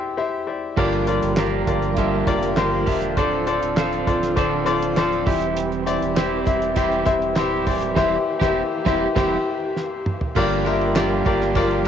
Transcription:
Already playing: E2 E3 E4 G4 C5 D5 E5 G5
0.17 E4 G4 C5 E5
0.47 E4 G4 C5 D5 E5
0.76 G1 G2 D3 F3 G3 A#3 D4 F4 G4 A#4 D5, kick, crash
0.92 closed hi-hat
1.07 F4 G4 A#4 D5, closed hi-hat
1.23 G1, closed hi-hat
1.36 F3 A#3 D4 F4 G4 A#4 D5, snare, clap
1.67 G1 F4 G4 A#4 D5, kick, closed hi-hat
1.82 closed hi-hat
1.97 G2 D3 F3 A#3 D4 F4 G4 A#4 E5, kick, closed hi-hat
2.27 F1 F4 G4 A#4 D5, kick, closed hi-hat
2.43 closed hi-hat
2.56 G1 F3 A#3 D4 F4 G4 A#4 C5, snare, clap
2.86 E1 F3 A#3 D4 F4 G4 A#4 E5, kick, open hi-hat
3.02 closed hi-hat
3.17 D1 D3 F3 C4 D4 F4 A4 C5 D5, kick, closed hi-hat
3.46 C4 D4 F4 A4 C5 D5, closed hi-hat
3.62 D1, closed hi-hat
3.76 F3 C4 D4 F4 A4 C5 F5, snare, clap
3.92 closed hi-hat
4.07 D1 F4 A4 C5 D5, kick, closed hi-hat
4.23 snare, closed hi-hat
4.36 D1 D3 F3 C4 D4 F4 A4 C5 D5, kick, closed hi-hat
4.66 F4 A4 C5 D5, closed hi-hat
4.82 closed hi-hat
4.96 F3 C4 D4 F4 A4 C5 D5, snare, clap
5.12 closed hi-hat
5.26 E1 E3 G3 C4 E4 G4 C5 E5, kick, open hi-hat
5.42 closed hi-hat
5.56 closed hi-hat
5.72 closed hi-hat
5.86 E4 G4 C5 D5, closed hi-hat, tambourine
6.02 E1, closed hi-hat
6.15 G3 C4 E4 G4 C5 E5, snare, clap, tambourine
6.46 E1 E4 G4 C5 E5, kick, closed hi-hat, tambourine
6.62 closed hi-hat
6.76 E3 G3 C4 E4 G4 C5 E5, kick, closed hi-hat, tambourine
6.92 closed hi-hat
7.05 E1 E4 G4 C5 E5, kick, closed hi-hat, tambourine
7.22 closed hi-hat
7.35 D1 G3 C4 E4 G4 C5 E5, snare, clap, tambourine
7.66 D1 E3 A#3 E4 G4 C5 D5, kick, open hi-hat, tambourine
7.82 closed hi-hat
7.95 E1 E3 G3 C4 E4 G4 C5 E5, kick, snare, crash
8.40 E1 C4 E4 G4 C5 E5, kick, snare
8.85 E1 G3 C4 E4 G4 C5 E5, kick, snare
9.15 E1 E3 G3 C4 E4 G4 C5 E5, kick, snare, crash
9.76 snare
10.06 mid tom
10.21 floor tom
10.35 G1 G2 D3 F3 G3 A#3 D4 F4 G4 A#4 D5, kick, crash, tambourine
10.65 F3 A#3 D4 F4 G4 A#4 E5, ride, tambourine
10.81 ride
10.95 G2 D3 F3 A#3 D4 F4 G4 A#4 D5, snare, clap, ride, tambourine
11.25 G1 F3 A#3 D4 F4 G4 A#4 D5, kick, ride, tambourine
11.41 snare, ride
11.55 F3 A#3 D4 F4 G4 A#4 D5, kick, ride, tambourine
11.71 ride
11.85 G4

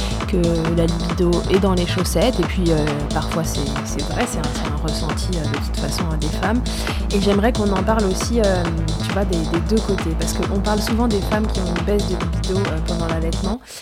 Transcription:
Already playing: A2 E3
0.11 A1 A3, mid tom, open hi-hat, tambourine
0.22 A3, kick, clap, closed hi-hat, tambourine
0.33 G1, closed hi-hat
0.44 G1 A3, kick, mid tom, open hi-hat, tambourine
0.55 G1, closed hi-hat, tambourine
0.66 A3, kick, clap, closed hi-hat, tambourine
0.77 A1, closed hi-hat, mid tom
0.88 A1 G3, open hi-hat, tambourine
1.00 A1 A3, closed hi-hat, tambourine
1.10 A3, kick, clap, closed hi-hat, mid tom
1.22 A1, closed hi-hat
1.33 A1 A3, open hi-hat, tambourine
1.44 A1, closed hi-hat, mid tom, tambourine
1.55 A3, kick, clap, closed hi-hat, tambourine
1.66 A2, closed hi-hat
1.77 G1 G3, mid tom, open hi-hat, tambourine
1.89 A2 A3, closed hi-hat, tambourine
1.99 A3, kick, clap, closed hi-hat
2.11 A1, closed hi-hat, mid tom
2.22 A1 A3, open hi-hat, tambourine
2.33 A1, closed hi-hat, tambourine
2.44 A3, kick, clap, closed hi-hat, mid tom
2.55 A1, closed hi-hat
2.66 A1 G3, open hi-hat, tambourine
2.77 A1 A3, closed hi-hat, mid tom, tambourine
2.88 A3, clap, closed hi-hat, tambourine
3.00 A1, closed hi-hat
3.10 A1 A3, mid tom, open hi-hat, tambourine
3.22 A1, closed hi-hat, tambourine
3.33 A3, clap, closed hi-hat, tambourine
3.44 A1, closed hi-hat, mid tom
3.55 A1 G3, open hi-hat, tambourine
3.66 A1 A3, open hi-hat, tambourine
3.77 A3, clap, closed hi-hat, mid tom, tambourine
3.88 G1, closed hi-hat
3.99 G1 G3, open hi-hat, tambourine
4.11 G1 B3, closed hi-hat, mid tom, tambourine
4.22 B3, clap, closed hi-hat, tambourine
4.33 A1 A3, closed hi-hat
4.44 A1 B3, snare, mid tom, open hi-hat, tambourine
4.55 A1 A3, snare, closed hi-hat, tambourine
4.66 A2 E3 A3, kick, clap, closed hi-hat, tambourine
4.77 A1, closed hi-hat
4.88 A1 A3, mid tom, open hi-hat, tambourine
5.00 A1, closed hi-hat, tambourine
5.10 A3, kick, clap, closed hi-hat
5.22 A2 G3, closed hi-hat, mid tom
5.33 G1 G3, open hi-hat, tambourine
5.44 A2 A3, closed hi-hat, tambourine
5.55 A3, kick, clap, closed hi-hat, mid tom
5.66 A1, closed hi-hat
5.77 A1 A3, open hi-hat, tambourine
5.89 A1, closed hi-hat, mid tom, tambourine
5.99 A3, kick, clap, closed hi-hat, tambourine
6.11 A1 G3, closed hi-hat
6.22 A1 G3, mid tom, open hi-hat, tambourine
6.33 A1 A3, closed hi-hat, tambourine
6.44 A3, kick, clap, closed hi-hat, tambourine
6.55 A1, closed hi-hat, mid tom
6.66 A1 A3, open hi-hat, tambourine
6.77 A1, closed hi-hat, tambourine
6.88 A3, kick, clap, closed hi-hat, mid tom, tambourine
7.00 A1 G3, closed hi-hat
7.11 A1 G3, open hi-hat, tambourine
7.22 A1 A3, mid tom, open hi-hat, tambourine
7.33 A3, kick, clap, closed hi-hat, tambourine
7.44 G1, closed hi-hat
7.55 G1 A3, kick, mid tom, open hi-hat, tambourine
7.66 G1, closed hi-hat, tambourine
7.77 A3, kick, clap, closed hi-hat, tambourine
7.89 A1 G3, closed hi-hat, mid tom
7.99 A1 G3, open hi-hat, tambourine
8.11 A1 A3, closed hi-hat, tambourine
8.22 A3, kick, clap, closed hi-hat, mid tom, tambourine
8.33 A1, closed hi-hat
8.44 A1 A3, open hi-hat, tambourine
8.55 A1, closed hi-hat, mid tom, tambourine
8.66 A3, kick, clap, closed hi-hat
8.77 A2 G3, closed hi-hat
8.88 G1 G3, mid tom, open hi-hat, tambourine
9.00 A2 A3, closed hi-hat, tambourine
9.11 A3, kick, clap, closed hi-hat, tambourine
9.22 A1, closed hi-hat, mid tom
9.33 A1 A3, open hi-hat, tambourine
9.44 A1, closed hi-hat, tambourine
9.55 A3, kick, clap, closed hi-hat, mid tom, tambourine
9.66 A1 G3, closed hi-hat
9.77 A1 G3, open hi-hat, tambourine
9.89 A1 A3, closed hi-hat, mid tom, tambourine
9.99 A3, kick, clap, closed hi-hat, tambourine
10.11 A1, closed hi-hat
10.22 A1 A3, mid tom, open hi-hat, tambourine
10.33 A1, closed hi-hat, tambourine
10.44 A3, kick, clap, closed hi-hat, tambourine
10.55 A1 G3, closed hi-hat, mid tom
10.66 A1 G3, open hi-hat, tambourine
10.77 A1 A3, open hi-hat, tambourine
10.88 kick, clap, closed hi-hat, mid tom, tambourine
11.00 G1, closed hi-hat
11.10 G1, kick, open hi-hat, tambourine
11.22 G1 C4, closed hi-hat, mid tom, tambourine
11.33 B3, kick, clap, closed hi-hat, tambourine
11.44 A1 A4, closed hi-hat
11.55 A1 A3, mid tom, open hi-hat, tambourine
11.66 A1 A3, closed hi-hat, tambourine
11.77 A3, kick, clap, closed hi-hat
11.89 A1, closed hi-hat
11.99 A1 A3, mid tom, open hi-hat, tambourine
12.11 A1, closed hi-hat, tambourine
12.21 A3, kick, clap, closed hi-hat, tambourine
12.33 A2 G3, closed hi-hat, mid tom
12.44 G1 G3, open hi-hat, tambourine
12.55 A2 A3, closed hi-hat, tambourine
12.66 A3, kick, clap, closed hi-hat, mid tom, tambourine
12.77 A1, closed hi-hat
12.88 A1 A3, open hi-hat, tambourine
12.99 A1, closed hi-hat, mid tom, tambourine
13.10 A3, kick, clap, closed hi-hat, tambourine
13.22 A1 G3, closed hi-hat
13.33 A1 G3, mid tom, open hi-hat, tambourine
13.44 A1 A3, closed hi-hat, tambourine

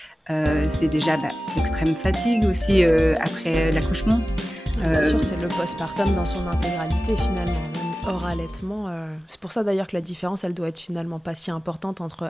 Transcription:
0.45 C2 C3 G3 A#3 C4 D#4 G4 A#4 D#5, kick, closed hi-hat
0.64 closed hi-hat
0.74 C2, kick, closed hi-hat, tambourine
0.92 closed hi-hat
1.02 A#5, snare, closed hi-hat, tambourine
1.20 closed hi-hat
1.30 open hi-hat, tambourine
1.48 A5, snare, closed hi-hat
1.57 D2 F3 C4 F4 A4 D5 G5, kick, closed hi-hat, tambourine
1.76 A1, closed hi-hat
1.86 closed hi-hat, tambourine
2.04 D2, kick, closed hi-hat
2.14 F5, snare, closed hi-hat, tambourine
2.32 closed hi-hat
2.42 D2, kick, closed hi-hat, tambourine
2.60 A1 D5, closed hi-hat
2.70 A#1 A#3 F4 A4 D5, kick, closed hi-hat
2.88 closed hi-hat
2.98 A#1, kick, closed hi-hat, tambourine
3.16 closed hi-hat
3.26 snare, closed hi-hat, tambourine
3.44 closed hi-hat
3.53 G1 G3 C4 F4 G4 D5, open hi-hat, tambourine
3.72 snare, closed hi-hat
3.82 kick, closed hi-hat, tambourine
4.00 F1, closed hi-hat
4.10 kick, closed hi-hat, tambourine
4.28 G1, closed hi-hat
4.38 snare, closed hi-hat, tambourine
4.56 closed hi-hat
4.66 G1, kick, closed hi-hat, tambourine
4.84 A#1, closed hi-hat
4.93 C2 C3 A#3 C4 D#4 G4 A#4 D#5, kick, closed hi-hat
5.12 closed hi-hat
5.22 C2, kick, closed hi-hat, tambourine
5.40 closed hi-hat
5.50 A#5, snare, closed hi-hat, tambourine
5.69 closed hi-hat
5.78 open hi-hat, tambourine
5.96 A5, snare, closed hi-hat
6.05 D2 F3 C4 F4 A4 D5 G5, kick, closed hi-hat, tambourine
6.25 A1, closed hi-hat
6.35 closed hi-hat, tambourine
6.52 D2, kick, closed hi-hat
6.62 F5, snare, closed hi-hat, tambourine
6.81 closed hi-hat
6.90 D2 A5, kick, closed hi-hat, tambourine
7.09 A1, closed hi-hat
7.18 A#1 A#3 F4 A4 D5 G5, kick, closed hi-hat
7.37 closed hi-hat
7.47 A#1 F5, kick, closed hi-hat, tambourine
7.65 closed hi-hat
7.74 A5, snare, closed hi-hat, tambourine
7.93 snare, closed hi-hat
8.02 C2 C3 G3 A#3 D4 D#4 G4 C5 A#5, kick, open hi-hat, tambourine
8.09 D#4
8.21 C6, snare, closed hi-hat
8.30 kick, closed hi-hat, tambourine
8.49 G1, closed hi-hat
8.59 kick, closed hi-hat, tambourine
8.77 C2, closed hi-hat
8.87 snare, closed hi-hat
9.05 snare, closed hi-hat
9.15 C2, snare, open hi-hat
9.33 A#1, snare, closed hi-hat

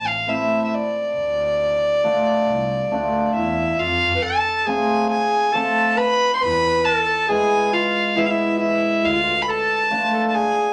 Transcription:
Already playing: A1
0.07 F5
0.27 A3 C4 E4 E5
0.65 E5
0.74 D5
1.15 D2
2.04 A3 D4 F4
2.47 C2
2.91 D2 A3 D4 F4
3.35 E2 E4 E5
3.79 F2 F4 F5
4.15 B4
4.22 A4 A5
4.66 A3 C4 F4 G#4 G#5
5.10 G#4 G#5
5.52 A3 C4 F4 A4 A5
5.97 B4 B5
6.34 C5 C6
6.41 E2 B4 B5
6.84 A4 A5
7.28 G#3 B3 E4 G#4 G#5
7.73 F4 F5
8.16 G#3 B3 E4 E5
8.26 E4 F5
8.30 E5
8.59 E4 E5
9.03 D2 F4 F5
9.42 B5
9.48 A4 A5
9.91 A3 D4 F4
10.13 A4
10.28 A5
10.34 G#4 G#5

